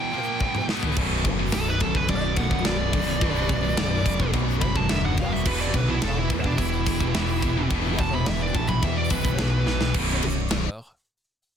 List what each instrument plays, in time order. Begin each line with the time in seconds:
Already playing: distorted electric guitar E2 B2 E3, lead electric guitar G5
0.12 distorted electric guitar A#2 F3 A#3
0.40 distorted electric guitar E2 B2 E3, kick
0.55 mid tom
0.68 distorted electric guitar B2 F#3 B3, snare
0.83 floor tom
0.96 picked electric bass B0, distorted electric guitar B1 F#2 B2, string section B3 F#4 B4 D5, kick, crash
1.25 picked electric bass F#1, distorted electric guitar B1 F#2 B2, kick, ride
1.39 distorted electric guitar B1 F#2
1.52 picked electric bass B0, distorted electric guitar B1 F#2 B2, lead electric guitar A4, snare, ride
1.69 lead electric guitar B4
1.80 picked electric bass B0, distorted electric guitar B1 F#2 B2, lead electric guitar A4, kick, ride
1.95 distorted electric guitar B1 F#2, lead electric guitar B4, kick
2.08 picked electric bass B0, distorted electric guitar B1 F#2 B2, lead electric guitar D5, kick, ride
2.36 picked electric bass B0, distorted electric guitar B1 F#2 B2, lead electric guitar F#5, kick, ride
2.51 distorted electric guitar B1 F#2, kick
2.65 picked electric bass B0, distorted electric guitar B1 F#2 B2, lead electric guitar D5, snare, ride
2.93 distorted electric guitar B1 F#2 B2, kick, ride
3.07 distorted electric guitar B1 F#2
3.21 picked electric bass B0, distorted electric guitar B1 F#2 B2, kick, ride
3.49 picked electric bass B0, distorted electric guitar B1 F#2 B2, kick, ride
3.63 distorted electric guitar B1 F#2
3.77 picked electric bass B0, distorted electric guitar B1 F#2 B2, snare, ride
4.05 picked electric bass E1, distorted electric guitar B1 F#2 B2, kick, ride
4.20 distorted electric guitar B1 F#2, kick
4.33 picked electric bass B1, distorted electric guitar B1 F#2 B2, kick, ride
4.61 picked electric bass F#1, distorted electric guitar B1 F#2 B2, lead electric guitar B5, kick, ride
4.76 distorted electric guitar B1 F#2, lead electric guitar A5, kick
4.89 picked electric bass D#1, distorted electric guitar B1 F#2 B2, lead electric guitar E5, snare, ride
5.06 lead electric guitar F#5
5.17 distorted electric guitar B1 F#2 B2, lead electric guitar F5, kick, ride
5.32 distorted electric guitar B1 F#2, lead electric guitar E5
5.45 picked electric bass E1, distorted electric guitar E2 B2 E3, string section E3 G4, lead electric guitar B4, kick, crash
5.61 lead electric guitar D5
5.74 picked electric bass B1, distorted electric guitar E2 B2 E3, lead electric guitar B4, kick, ride
5.88 distorted electric guitar E2 B2, lead electric guitar E4
6.02 picked electric bass E1, distorted electric guitar E2 B2 E3, lead electric guitar A4, snare, ride
6.18 lead electric guitar E4
6.30 picked electric bass E1, distorted electric guitar E2 B2 E3, kick, ride
6.44 distorted electric guitar E2 B2, lead electric guitar D4, kick
6.58 picked electric bass E1, distorted electric guitar E2 B2 E3, lead electric guitar E4, kick, ride
6.86 picked electric bass E1, distorted electric guitar E2 B2 E3, kick, ride
7.00 distorted electric guitar E2 B2, kick
7.14 picked electric bass E1, distorted electric guitar E2 B2 E3, snare, ride
7.42 distorted electric guitar E2 B2 E3, kick, ride
7.57 distorted electric guitar E2 B2
7.70 picked electric bass E1, distorted electric guitar E2 B2 E3, kick, ride
7.98 picked electric bass E1, distorted electric guitar E2 B2 E3, lead electric guitar A5, kick, ride
8.13 distorted electric guitar E2 B2, lead electric guitar B5
8.26 picked electric bass E1, distorted electric guitar E2 B2 E3, lead electric guitar E5, snare, ride
8.42 lead electric guitar D5
8.54 picked electric bass A#1, distorted electric guitar E2 B2 E3, lead electric guitar A5, kick, ride
8.69 distorted electric guitar E2 B2, lead electric guitar B5, kick
8.82 distorted electric guitar E2 B2 E3, picked electric bass E2, lead electric guitar E5, kick, ride
8.97 lead electric guitar D5
9.10 picked electric bass B0, distorted electric guitar E2 B2 E3, lead electric guitar B4, kick, ride
9.24 distorted electric guitar E2 B2, kick
9.38 picked electric bass B1, distorted electric guitar E2 B2 E3, snare, ride
9.66 distorted electric guitar E2 B2 E3, snare
9.80 distorted electric guitar E2 B2, snare
9.94 picked electric bass B0, distorted electric guitar B1 F#2 B2, string section B3 F#4 C#5 D5, kick, crash
10.23 picked electric bass B0, distorted electric guitar B1 F#2, ride
10.50 picked electric bass B0, distorted electric guitar B1 F#2, snare, ride